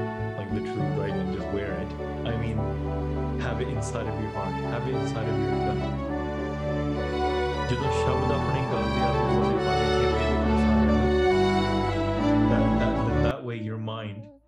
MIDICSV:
0, 0, Header, 1, 13, 480
1, 0, Start_track
1, 0, Key_signature, 2, "major"
1, 0, Tempo, 595238
1, 639, Time_signature, 6, 3, 24, 8
1, 3512, Tempo, 579710
1, 8792, Tempo, 592885
1, 10878, End_track
2, 0, Start_track
2, 0, Title_t, "Flute section"
2, 0, Program_c, 0, 73
2, 0, Note_on_c, 0, 69, 56
2, 364, Note_off_c, 0, 69, 0
2, 399, Note_on_c, 0, 78, 56
2, 760, Note_off_c, 0, 78, 0
2, 765, Note_on_c, 0, 81, 49
2, 875, Note_on_c, 0, 79, 46
2, 882, Note_off_c, 0, 81, 0
2, 923, Note_off_c, 0, 79, 0
2, 999, Note_on_c, 0, 78, 50
2, 1047, Note_off_c, 0, 78, 0
2, 1118, Note_on_c, 0, 76, 52
2, 1350, Note_on_c, 0, 74, 51
2, 1353, Note_off_c, 0, 76, 0
2, 1827, Note_on_c, 0, 73, 46
2, 1830, Note_off_c, 0, 74, 0
2, 1875, Note_off_c, 0, 73, 0
2, 1950, Note_on_c, 0, 69, 45
2, 2068, Note_off_c, 0, 69, 0
2, 2071, Note_on_c, 0, 71, 53
2, 2777, Note_off_c, 0, 71, 0
2, 2787, Note_on_c, 0, 71, 62
2, 3263, Note_off_c, 0, 71, 0
2, 3274, Note_on_c, 0, 81, 62
2, 3776, Note_off_c, 0, 81, 0
2, 3997, Note_on_c, 0, 79, 61
2, 4226, Note_on_c, 0, 78, 74
2, 4232, Note_off_c, 0, 79, 0
2, 4706, Note_on_c, 0, 76, 62
2, 4709, Note_off_c, 0, 78, 0
2, 4827, Note_off_c, 0, 76, 0
2, 4835, Note_on_c, 0, 73, 65
2, 4948, Note_on_c, 0, 74, 75
2, 4951, Note_off_c, 0, 73, 0
2, 5673, Note_off_c, 0, 74, 0
2, 5676, Note_on_c, 0, 78, 77
2, 6146, Note_off_c, 0, 78, 0
2, 6153, Note_on_c, 0, 83, 81
2, 6388, Note_off_c, 0, 83, 0
2, 6394, Note_on_c, 0, 81, 84
2, 7104, Note_on_c, 0, 79, 90
2, 7111, Note_off_c, 0, 81, 0
2, 7467, Note_off_c, 0, 79, 0
2, 7468, Note_on_c, 0, 81, 90
2, 7587, Note_off_c, 0, 81, 0
2, 7591, Note_on_c, 0, 78, 90
2, 7641, Note_off_c, 0, 78, 0
2, 7712, Note_on_c, 0, 79, 86
2, 7829, Note_off_c, 0, 79, 0
2, 7832, Note_on_c, 0, 78, 97
2, 8090, Note_off_c, 0, 78, 0
2, 8301, Note_on_c, 0, 76, 87
2, 8541, Note_off_c, 0, 76, 0
2, 8542, Note_on_c, 0, 69, 89
2, 8899, Note_off_c, 0, 69, 0
2, 8901, Note_on_c, 0, 74, 81
2, 8950, Note_off_c, 0, 74, 0
2, 9018, Note_on_c, 0, 78, 101
2, 9723, Note_off_c, 0, 78, 0
2, 9732, Note_on_c, 0, 76, 77
2, 9967, Note_on_c, 0, 74, 83
2, 9976, Note_off_c, 0, 76, 0
2, 10204, Note_on_c, 0, 73, 90
2, 10215, Note_off_c, 0, 74, 0
2, 10447, Note_on_c, 0, 76, 78
2, 10456, Note_off_c, 0, 73, 0
2, 10496, Note_off_c, 0, 76, 0
2, 10567, Note_on_c, 0, 73, 76
2, 10691, Note_on_c, 0, 74, 85
2, 10696, Note_off_c, 0, 73, 0
2, 10878, Note_off_c, 0, 74, 0
2, 10878, End_track
3, 0, Start_track
3, 0, Title_t, "Violin section"
3, 0, Program_c, 1, 48
3, 0, Note_on_c, 1, 69, 64
3, 363, Note_off_c, 1, 69, 0
3, 401, Note_on_c, 1, 78, 61
3, 760, Note_off_c, 1, 78, 0
3, 764, Note_on_c, 1, 81, 60
3, 870, Note_on_c, 1, 79, 56
3, 881, Note_off_c, 1, 81, 0
3, 994, Note_off_c, 1, 79, 0
3, 1001, Note_on_c, 1, 78, 52
3, 1117, Note_off_c, 1, 78, 0
3, 1122, Note_on_c, 1, 76, 59
3, 1360, Note_off_c, 1, 76, 0
3, 1366, Note_on_c, 1, 74, 62
3, 1833, Note_on_c, 1, 73, 59
3, 1838, Note_off_c, 1, 74, 0
3, 1950, Note_off_c, 1, 73, 0
3, 1967, Note_on_c, 1, 69, 50
3, 2076, Note_on_c, 1, 71, 61
3, 2079, Note_off_c, 1, 69, 0
3, 2777, Note_off_c, 1, 71, 0
3, 2794, Note_on_c, 1, 71, 65
3, 3267, Note_off_c, 1, 71, 0
3, 3280, Note_on_c, 1, 81, 76
3, 3988, Note_on_c, 1, 79, 76
3, 3996, Note_off_c, 1, 81, 0
3, 4223, Note_on_c, 1, 78, 85
3, 4227, Note_off_c, 1, 79, 0
3, 4698, Note_off_c, 1, 78, 0
3, 4712, Note_on_c, 1, 76, 76
3, 4832, Note_off_c, 1, 76, 0
3, 4840, Note_on_c, 1, 73, 66
3, 4950, Note_on_c, 1, 74, 86
3, 4954, Note_off_c, 1, 73, 0
3, 5660, Note_off_c, 1, 74, 0
3, 5677, Note_on_c, 1, 78, 99
3, 6147, Note_on_c, 1, 83, 100
3, 6156, Note_off_c, 1, 78, 0
3, 6390, Note_off_c, 1, 83, 0
3, 6390, Note_on_c, 1, 81, 95
3, 7109, Note_off_c, 1, 81, 0
3, 7110, Note_on_c, 1, 79, 110
3, 7470, Note_off_c, 1, 79, 0
3, 7475, Note_on_c, 1, 81, 95
3, 7593, Note_off_c, 1, 81, 0
3, 7593, Note_on_c, 1, 78, 101
3, 7641, Note_off_c, 1, 78, 0
3, 7720, Note_on_c, 1, 79, 86
3, 7766, Note_off_c, 1, 79, 0
3, 7841, Note_on_c, 1, 78, 121
3, 8306, Note_off_c, 1, 78, 0
3, 8306, Note_on_c, 1, 76, 102
3, 8544, Note_off_c, 1, 76, 0
3, 8546, Note_on_c, 1, 69, 107
3, 8901, Note_off_c, 1, 69, 0
3, 8909, Note_on_c, 1, 74, 97
3, 9019, Note_on_c, 1, 78, 115
3, 9026, Note_off_c, 1, 74, 0
3, 9733, Note_on_c, 1, 76, 95
3, 9738, Note_off_c, 1, 78, 0
3, 9975, Note_on_c, 1, 74, 117
3, 9977, Note_off_c, 1, 76, 0
3, 10040, Note_off_c, 1, 74, 0
3, 10214, Note_on_c, 1, 73, 85
3, 10456, Note_off_c, 1, 73, 0
3, 10459, Note_on_c, 1, 76, 93
3, 10584, Note_off_c, 1, 76, 0
3, 10587, Note_on_c, 1, 73, 74
3, 10707, Note_off_c, 1, 73, 0
3, 10709, Note_on_c, 1, 74, 105
3, 10878, Note_off_c, 1, 74, 0
3, 10878, End_track
4, 0, Start_track
4, 0, Title_t, "Oboe"
4, 0, Program_c, 2, 68
4, 0, Note_on_c, 2, 81, 58
4, 395, Note_off_c, 2, 81, 0
4, 641, Note_on_c, 2, 74, 42
4, 748, Note_off_c, 2, 74, 0
4, 884, Note_on_c, 2, 74, 44
4, 991, Note_off_c, 2, 74, 0
4, 1123, Note_on_c, 2, 74, 38
4, 1230, Note_off_c, 2, 74, 0
4, 1357, Note_on_c, 2, 74, 44
4, 1465, Note_off_c, 2, 74, 0
4, 1601, Note_on_c, 2, 74, 39
4, 1707, Note_off_c, 2, 74, 0
4, 1833, Note_on_c, 2, 74, 44
4, 1940, Note_off_c, 2, 74, 0
4, 2070, Note_on_c, 2, 76, 47
4, 2178, Note_off_c, 2, 76, 0
4, 2313, Note_on_c, 2, 76, 46
4, 2420, Note_off_c, 2, 76, 0
4, 2546, Note_on_c, 2, 76, 44
4, 2655, Note_off_c, 2, 76, 0
4, 2783, Note_on_c, 2, 76, 43
4, 2894, Note_off_c, 2, 76, 0
4, 3026, Note_on_c, 2, 76, 43
4, 3136, Note_off_c, 2, 76, 0
4, 3281, Note_on_c, 2, 76, 46
4, 3386, Note_off_c, 2, 76, 0
4, 3502, Note_on_c, 2, 76, 56
4, 3612, Note_off_c, 2, 76, 0
4, 3743, Note_on_c, 2, 76, 49
4, 3854, Note_off_c, 2, 76, 0
4, 3993, Note_on_c, 2, 76, 46
4, 4102, Note_off_c, 2, 76, 0
4, 4235, Note_on_c, 2, 76, 52
4, 4343, Note_off_c, 2, 76, 0
4, 4481, Note_on_c, 2, 76, 47
4, 4587, Note_off_c, 2, 76, 0
4, 4718, Note_on_c, 2, 76, 46
4, 4824, Note_off_c, 2, 76, 0
4, 4963, Note_on_c, 2, 74, 63
4, 5069, Note_off_c, 2, 74, 0
4, 5198, Note_on_c, 2, 74, 55
4, 5306, Note_off_c, 2, 74, 0
4, 5441, Note_on_c, 2, 74, 56
4, 5548, Note_off_c, 2, 74, 0
4, 5693, Note_on_c, 2, 74, 58
4, 5798, Note_off_c, 2, 74, 0
4, 5934, Note_on_c, 2, 74, 59
4, 6038, Note_off_c, 2, 74, 0
4, 6177, Note_on_c, 2, 74, 60
4, 6280, Note_off_c, 2, 74, 0
4, 6417, Note_on_c, 2, 73, 66
4, 7089, Note_off_c, 2, 73, 0
4, 7113, Note_on_c, 2, 73, 79
4, 7818, Note_off_c, 2, 73, 0
4, 7830, Note_on_c, 2, 74, 74
4, 8531, Note_off_c, 2, 74, 0
4, 8536, Note_on_c, 2, 74, 77
4, 9259, Note_on_c, 2, 71, 86
4, 9272, Note_off_c, 2, 74, 0
4, 9970, Note_off_c, 2, 71, 0
4, 9975, Note_on_c, 2, 71, 75
4, 10691, Note_off_c, 2, 71, 0
4, 10702, Note_on_c, 2, 69, 82
4, 10878, Note_off_c, 2, 69, 0
4, 10878, End_track
5, 0, Start_track
5, 0, Title_t, "Trumpet section"
5, 0, Program_c, 3, 61
5, 0, Note_on_c, 3, 66, 90
5, 400, Note_off_c, 3, 66, 0
5, 10878, End_track
6, 0, Start_track
6, 0, Title_t, "Viola section"
6, 0, Program_c, 4, 48
6, 0, Note_on_c, 4, 66, 82
6, 371, Note_off_c, 4, 66, 0
6, 643, Note_on_c, 4, 69, 48
6, 1328, Note_off_c, 4, 69, 0
6, 1363, Note_on_c, 4, 66, 55
6, 2074, Note_off_c, 4, 66, 0
6, 2075, Note_on_c, 4, 67, 62
6, 3484, Note_off_c, 4, 67, 0
6, 3503, Note_on_c, 4, 69, 64
6, 3743, Note_off_c, 4, 69, 0
6, 3746, Note_on_c, 4, 66, 56
6, 3990, Note_off_c, 4, 66, 0
6, 3990, Note_on_c, 4, 64, 51
6, 4941, Note_on_c, 4, 66, 62
6, 4951, Note_off_c, 4, 64, 0
6, 5179, Note_on_c, 4, 67, 60
6, 5187, Note_off_c, 4, 66, 0
6, 5421, Note_on_c, 4, 69, 67
6, 5428, Note_off_c, 4, 67, 0
6, 5669, Note_off_c, 4, 69, 0
6, 5669, Note_on_c, 4, 71, 85
6, 6388, Note_on_c, 4, 69, 76
6, 6391, Note_off_c, 4, 71, 0
6, 6624, Note_on_c, 4, 67, 72
6, 6626, Note_off_c, 4, 69, 0
6, 6862, Note_on_c, 4, 66, 75
6, 6868, Note_off_c, 4, 67, 0
6, 6928, Note_off_c, 4, 66, 0
6, 7102, Note_on_c, 4, 64, 78
6, 7812, Note_off_c, 4, 64, 0
6, 7819, Note_on_c, 4, 69, 105
6, 8545, Note_off_c, 4, 69, 0
6, 8547, Note_on_c, 4, 66, 81
6, 9265, Note_off_c, 4, 66, 0
6, 9265, Note_on_c, 4, 64, 99
6, 10679, Note_off_c, 4, 64, 0
6, 10698, Note_on_c, 4, 66, 82
6, 10878, Note_off_c, 4, 66, 0
6, 10878, End_track
7, 0, Start_track
7, 0, Title_t, "Clarinet"
7, 0, Program_c, 5, 71
7, 0, Note_on_c, 5, 57, 54
7, 412, Note_on_c, 5, 66, 60
7, 424, Note_off_c, 5, 57, 0
7, 761, Note_off_c, 5, 66, 0
7, 766, Note_on_c, 5, 69, 46
7, 818, Note_off_c, 5, 69, 0
7, 879, Note_on_c, 5, 67, 43
7, 999, Note_on_c, 5, 66, 47
7, 1011, Note_off_c, 5, 67, 0
7, 1110, Note_off_c, 5, 66, 0
7, 1115, Note_on_c, 5, 64, 51
7, 1224, Note_off_c, 5, 64, 0
7, 1358, Note_on_c, 5, 62, 53
7, 1829, Note_on_c, 5, 61, 46
7, 1841, Note_off_c, 5, 62, 0
7, 1951, Note_on_c, 5, 57, 45
7, 1963, Note_off_c, 5, 61, 0
7, 2076, Note_on_c, 5, 59, 54
7, 2088, Note_off_c, 5, 57, 0
7, 2785, Note_off_c, 5, 59, 0
7, 2790, Note_on_c, 5, 59, 57
7, 3271, Note_on_c, 5, 69, 74
7, 3283, Note_off_c, 5, 59, 0
7, 3983, Note_off_c, 5, 69, 0
7, 3988, Note_on_c, 5, 67, 61
7, 4098, Note_off_c, 5, 67, 0
7, 4241, Note_on_c, 5, 66, 73
7, 4707, Note_off_c, 5, 66, 0
7, 4713, Note_on_c, 5, 64, 58
7, 4767, Note_off_c, 5, 64, 0
7, 4827, Note_on_c, 5, 61, 62
7, 4937, Note_off_c, 5, 61, 0
7, 4942, Note_on_c, 5, 62, 75
7, 5431, Note_off_c, 5, 62, 0
7, 5668, Note_on_c, 5, 66, 74
7, 6119, Note_off_c, 5, 66, 0
7, 6139, Note_on_c, 5, 71, 76
7, 6377, Note_off_c, 5, 71, 0
7, 6382, Note_on_c, 5, 69, 82
7, 7090, Note_off_c, 5, 69, 0
7, 7099, Note_on_c, 5, 67, 84
7, 7457, Note_off_c, 5, 67, 0
7, 7469, Note_on_c, 5, 69, 92
7, 7578, Note_on_c, 5, 66, 94
7, 7590, Note_off_c, 5, 69, 0
7, 7700, Note_on_c, 5, 67, 82
7, 7712, Note_off_c, 5, 66, 0
7, 7807, Note_off_c, 5, 67, 0
7, 7812, Note_on_c, 5, 66, 100
7, 8286, Note_on_c, 5, 64, 84
7, 8298, Note_off_c, 5, 66, 0
7, 8527, Note_off_c, 5, 64, 0
7, 8532, Note_on_c, 5, 57, 88
7, 8894, Note_off_c, 5, 57, 0
7, 8897, Note_on_c, 5, 62, 84
7, 9020, Note_on_c, 5, 66, 99
7, 9032, Note_off_c, 5, 62, 0
7, 9733, Note_on_c, 5, 64, 78
7, 9746, Note_off_c, 5, 66, 0
7, 9966, Note_off_c, 5, 64, 0
7, 9971, Note_on_c, 5, 62, 86
7, 10215, Note_on_c, 5, 61, 79
7, 10227, Note_off_c, 5, 62, 0
7, 10453, Note_off_c, 5, 61, 0
7, 10458, Note_on_c, 5, 64, 89
7, 10514, Note_off_c, 5, 64, 0
7, 10583, Note_on_c, 5, 61, 71
7, 10639, Note_off_c, 5, 61, 0
7, 10711, Note_on_c, 5, 62, 89
7, 10878, Note_off_c, 5, 62, 0
7, 10878, End_track
8, 0, Start_track
8, 0, Title_t, "French horn section"
8, 0, Program_c, 6, 60
8, 0, Note_on_c, 6, 57, 51
8, 371, Note_off_c, 6, 57, 0
8, 412, Note_on_c, 6, 66, 58
8, 759, Note_off_c, 6, 66, 0
8, 771, Note_on_c, 6, 69, 51
8, 884, Note_off_c, 6, 69, 0
8, 896, Note_on_c, 6, 67, 48
8, 946, Note_off_c, 6, 67, 0
8, 1010, Note_on_c, 6, 66, 46
8, 1122, Note_off_c, 6, 66, 0
8, 1135, Note_on_c, 6, 64, 48
8, 1366, Note_on_c, 6, 62, 48
8, 1367, Note_off_c, 6, 64, 0
8, 1838, Note_off_c, 6, 62, 0
8, 1845, Note_on_c, 6, 61, 52
8, 1958, Note_off_c, 6, 61, 0
8, 1961, Note_on_c, 6, 57, 44
8, 2076, Note_off_c, 6, 57, 0
8, 2077, Note_on_c, 6, 59, 58
8, 2777, Note_off_c, 6, 59, 0
8, 2791, Note_on_c, 6, 59, 54
8, 3265, Note_off_c, 6, 59, 0
8, 3267, Note_on_c, 6, 69, 68
8, 3985, Note_on_c, 6, 67, 60
8, 3990, Note_off_c, 6, 69, 0
8, 4096, Note_off_c, 6, 67, 0
8, 4233, Note_on_c, 6, 66, 59
8, 4703, Note_off_c, 6, 66, 0
8, 4718, Note_on_c, 6, 64, 70
8, 4823, Note_on_c, 6, 61, 56
8, 4835, Note_off_c, 6, 64, 0
8, 4879, Note_off_c, 6, 61, 0
8, 4946, Note_on_c, 6, 62, 73
8, 5658, Note_off_c, 6, 62, 0
8, 5667, Note_on_c, 6, 66, 66
8, 6149, Note_on_c, 6, 71, 84
8, 6152, Note_off_c, 6, 66, 0
8, 6386, Note_off_c, 6, 71, 0
8, 6386, Note_on_c, 6, 69, 67
8, 7093, Note_off_c, 6, 69, 0
8, 7107, Note_on_c, 6, 67, 78
8, 7465, Note_on_c, 6, 69, 78
8, 7468, Note_off_c, 6, 67, 0
8, 7586, Note_on_c, 6, 66, 94
8, 7588, Note_off_c, 6, 69, 0
8, 7706, Note_on_c, 6, 67, 91
8, 7709, Note_off_c, 6, 66, 0
8, 7823, Note_on_c, 6, 66, 103
8, 7828, Note_off_c, 6, 67, 0
8, 8304, Note_on_c, 6, 64, 89
8, 8306, Note_off_c, 6, 66, 0
8, 8543, Note_off_c, 6, 64, 0
8, 8554, Note_on_c, 6, 57, 78
8, 8909, Note_on_c, 6, 62, 76
8, 8912, Note_off_c, 6, 57, 0
8, 9028, Note_off_c, 6, 62, 0
8, 9036, Note_on_c, 6, 66, 105
8, 9732, Note_off_c, 6, 66, 0
8, 9742, Note_on_c, 6, 64, 85
8, 9977, Note_on_c, 6, 62, 81
8, 9981, Note_off_c, 6, 64, 0
8, 10215, Note_off_c, 6, 62, 0
8, 10225, Note_on_c, 6, 61, 76
8, 10462, Note_on_c, 6, 64, 79
8, 10467, Note_off_c, 6, 61, 0
8, 10586, Note_off_c, 6, 64, 0
8, 10588, Note_on_c, 6, 61, 75
8, 10710, Note_off_c, 6, 61, 0
8, 10712, Note_on_c, 6, 62, 85
8, 10878, Note_off_c, 6, 62, 0
8, 10878, End_track
9, 0, Start_track
9, 0, Title_t, "Violin section"
9, 0, Program_c, 7, 48
9, 0, Note_on_c, 7, 57, 60
9, 367, Note_off_c, 7, 57, 0
9, 408, Note_on_c, 7, 66, 60
9, 756, Note_on_c, 7, 69, 51
9, 757, Note_off_c, 7, 66, 0
9, 877, Note_off_c, 7, 69, 0
9, 883, Note_on_c, 7, 67, 53
9, 1001, Note_off_c, 7, 67, 0
9, 1013, Note_on_c, 7, 66, 46
9, 1117, Note_on_c, 7, 64, 53
9, 1124, Note_off_c, 7, 66, 0
9, 1358, Note_off_c, 7, 64, 0
9, 1360, Note_on_c, 7, 62, 56
9, 1825, Note_off_c, 7, 62, 0
9, 1842, Note_on_c, 7, 61, 46
9, 1888, Note_off_c, 7, 61, 0
9, 1973, Note_on_c, 7, 57, 48
9, 2079, Note_off_c, 7, 57, 0
9, 2086, Note_on_c, 7, 59, 60
9, 2778, Note_off_c, 7, 59, 0
9, 2787, Note_on_c, 7, 59, 54
9, 3264, Note_off_c, 7, 59, 0
9, 3277, Note_on_c, 7, 69, 70
9, 3995, Note_off_c, 7, 69, 0
9, 4003, Note_on_c, 7, 67, 72
9, 4235, Note_off_c, 7, 67, 0
9, 4244, Note_on_c, 7, 66, 71
9, 4718, Note_off_c, 7, 66, 0
9, 4724, Note_on_c, 7, 64, 61
9, 4769, Note_off_c, 7, 64, 0
9, 4850, Note_on_c, 7, 61, 61
9, 4959, Note_off_c, 7, 61, 0
9, 4972, Note_on_c, 7, 62, 76
9, 5685, Note_off_c, 7, 62, 0
9, 5685, Note_on_c, 7, 66, 78
9, 6151, Note_off_c, 7, 66, 0
9, 6165, Note_on_c, 7, 71, 71
9, 6231, Note_off_c, 7, 71, 0
9, 6399, Note_on_c, 7, 69, 78
9, 7099, Note_off_c, 7, 69, 0
9, 7120, Note_on_c, 7, 67, 95
9, 7468, Note_on_c, 7, 69, 77
9, 7475, Note_off_c, 7, 67, 0
9, 7587, Note_off_c, 7, 69, 0
9, 7597, Note_on_c, 7, 66, 84
9, 7714, Note_off_c, 7, 66, 0
9, 7716, Note_on_c, 7, 67, 76
9, 7834, Note_off_c, 7, 67, 0
9, 7834, Note_on_c, 7, 66, 92
9, 8303, Note_off_c, 7, 66, 0
9, 8320, Note_on_c, 7, 64, 83
9, 8386, Note_off_c, 7, 64, 0
9, 8555, Note_on_c, 7, 57, 85
9, 8905, Note_off_c, 7, 57, 0
9, 8912, Note_on_c, 7, 62, 77
9, 8959, Note_off_c, 7, 62, 0
9, 9039, Note_on_c, 7, 66, 94
9, 9734, Note_off_c, 7, 66, 0
9, 9750, Note_on_c, 7, 64, 75
9, 9815, Note_off_c, 7, 64, 0
9, 9992, Note_on_c, 7, 62, 98
9, 10223, Note_off_c, 7, 62, 0
9, 10232, Note_on_c, 7, 61, 84
9, 10463, Note_on_c, 7, 64, 86
9, 10470, Note_off_c, 7, 61, 0
9, 10512, Note_off_c, 7, 64, 0
9, 10591, Note_on_c, 7, 61, 75
9, 10708, Note_on_c, 7, 62, 92
9, 10709, Note_off_c, 7, 61, 0
9, 10878, Note_off_c, 7, 62, 0
9, 10878, End_track
10, 0, Start_track
10, 0, Title_t, "Bassoon"
10, 0, Program_c, 8, 70
10, 0, Note_on_c, 8, 57, 59
10, 387, Note_off_c, 8, 57, 0
10, 642, Note_on_c, 8, 54, 47
10, 749, Note_off_c, 8, 54, 0
10, 878, Note_on_c, 8, 54, 34
10, 986, Note_off_c, 8, 54, 0
10, 1119, Note_on_c, 8, 54, 41
10, 1227, Note_off_c, 8, 54, 0
10, 1366, Note_on_c, 8, 54, 42
10, 1471, Note_off_c, 8, 54, 0
10, 1607, Note_on_c, 8, 54, 44
10, 1711, Note_off_c, 8, 54, 0
10, 1832, Note_on_c, 8, 54, 42
10, 1939, Note_off_c, 8, 54, 0
10, 2077, Note_on_c, 8, 55, 49
10, 2183, Note_off_c, 8, 55, 0
10, 2305, Note_on_c, 8, 55, 38
10, 2413, Note_off_c, 8, 55, 0
10, 2547, Note_on_c, 8, 55, 41
10, 2656, Note_off_c, 8, 55, 0
10, 2785, Note_on_c, 8, 55, 43
10, 2896, Note_off_c, 8, 55, 0
10, 3032, Note_on_c, 8, 55, 48
10, 3141, Note_off_c, 8, 55, 0
10, 3276, Note_on_c, 8, 55, 46
10, 3382, Note_off_c, 8, 55, 0
10, 3510, Note_on_c, 8, 55, 55
10, 3619, Note_off_c, 8, 55, 0
10, 3747, Note_on_c, 8, 55, 47
10, 3857, Note_off_c, 8, 55, 0
10, 3993, Note_on_c, 8, 55, 50
10, 4102, Note_off_c, 8, 55, 0
10, 4233, Note_on_c, 8, 55, 51
10, 4341, Note_off_c, 8, 55, 0
10, 4475, Note_on_c, 8, 55, 56
10, 4582, Note_off_c, 8, 55, 0
10, 4718, Note_on_c, 8, 55, 54
10, 4824, Note_off_c, 8, 55, 0
10, 4953, Note_on_c, 8, 54, 66
10, 5061, Note_off_c, 8, 54, 0
10, 5189, Note_on_c, 8, 54, 50
10, 5299, Note_off_c, 8, 54, 0
10, 5436, Note_on_c, 8, 54, 49
10, 5544, Note_off_c, 8, 54, 0
10, 5676, Note_on_c, 8, 54, 57
10, 5784, Note_off_c, 8, 54, 0
10, 5918, Note_on_c, 8, 54, 59
10, 6025, Note_off_c, 8, 54, 0
10, 6159, Note_on_c, 8, 54, 53
10, 6266, Note_off_c, 8, 54, 0
10, 6399, Note_on_c, 8, 55, 78
10, 7080, Note_off_c, 8, 55, 0
10, 7108, Note_on_c, 8, 55, 81
10, 7827, Note_on_c, 8, 54, 85
10, 7840, Note_off_c, 8, 55, 0
10, 8542, Note_off_c, 8, 54, 0
10, 8547, Note_on_c, 8, 54, 77
10, 9263, Note_on_c, 8, 52, 91
10, 9275, Note_off_c, 8, 54, 0
10, 9976, Note_on_c, 8, 55, 84
10, 9988, Note_off_c, 8, 52, 0
10, 10696, Note_off_c, 8, 55, 0
10, 10701, Note_on_c, 8, 54, 85
10, 10878, Note_off_c, 8, 54, 0
10, 10878, End_track
11, 0, Start_track
11, 0, Title_t, "Timpani"
11, 0, Program_c, 10, 47
11, 641, Note_on_c, 10, 50, 59
11, 1327, Note_off_c, 10, 50, 0
11, 10710, Note_on_c, 10, 50, 45
11, 10759, Note_off_c, 10, 50, 0
11, 10769, Note_on_c, 10, 50, 42
11, 10824, Note_off_c, 10, 50, 0
11, 10834, Note_on_c, 10, 50, 43
11, 10878, Note_off_c, 10, 50, 0
11, 10878, End_track
12, 0, Start_track
12, 0, Title_t, "Cello section"
12, 0, Program_c, 11, 48
12, 153, Note_on_c, 11, 45, 53
12, 217, Note_off_c, 11, 45, 0
12, 401, Note_on_c, 11, 45, 56
12, 466, Note_off_c, 11, 45, 0
12, 645, Note_on_c, 11, 50, 44
12, 3481, Note_off_c, 11, 50, 0
12, 3513, Note_on_c, 11, 49, 59
12, 4925, Note_off_c, 11, 49, 0
12, 4958, Note_on_c, 11, 50, 66
12, 6368, Note_off_c, 11, 50, 0
12, 6396, Note_on_c, 11, 40, 72
12, 7079, Note_off_c, 11, 40, 0
12, 7111, Note_on_c, 11, 37, 79
12, 7827, Note_on_c, 11, 38, 70
12, 7831, Note_off_c, 11, 37, 0
12, 9237, Note_off_c, 11, 38, 0
12, 9258, Note_on_c, 11, 43, 78
12, 9945, Note_off_c, 11, 43, 0
12, 9977, Note_on_c, 11, 45, 76
12, 10705, Note_on_c, 11, 50, 78
12, 10707, Note_off_c, 11, 45, 0
12, 10878, Note_off_c, 11, 50, 0
12, 10878, End_track
13, 0, Start_track
13, 0, Title_t, "Double bass section"
13, 0, Program_c, 12, 48
13, 155, Note_on_c, 12, 33, 57
13, 219, Note_off_c, 12, 33, 0
13, 398, Note_on_c, 12, 33, 51
13, 463, Note_off_c, 12, 33, 0
13, 643, Note_on_c, 12, 38, 45
13, 3481, Note_off_c, 12, 38, 0
13, 3517, Note_on_c, 12, 37, 53
13, 4928, Note_off_c, 12, 37, 0
13, 4956, Note_on_c, 12, 38, 61
13, 6368, Note_off_c, 12, 38, 0
13, 6397, Note_on_c, 12, 28, 77
13, 7079, Note_off_c, 12, 28, 0
13, 7113, Note_on_c, 12, 37, 73
13, 7832, Note_off_c, 12, 37, 0
13, 7834, Note_on_c, 12, 38, 82
13, 9240, Note_off_c, 12, 38, 0
13, 9265, Note_on_c, 12, 31, 77
13, 9948, Note_off_c, 12, 31, 0
13, 9976, Note_on_c, 12, 33, 90
13, 10706, Note_off_c, 12, 33, 0
13, 10706, Note_on_c, 12, 38, 71
13, 10878, Note_off_c, 12, 38, 0
13, 10878, End_track
0, 0, End_of_file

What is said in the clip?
like literally write it and just wear it. I mean, have it inside of your heart, have it inside of your gala. ਜਦੋਂ ਸ਼ਬਦ ਆਪਣੀ ਗਲ ਦੇ ਆਲੇ ਦੁਆਲੇ ਪਾ ਲਿਆ ਹਿਰਦੇ ਵਿੱਚ ਵਸਾ ਲਿਆ ਨਾ that that then that way your mind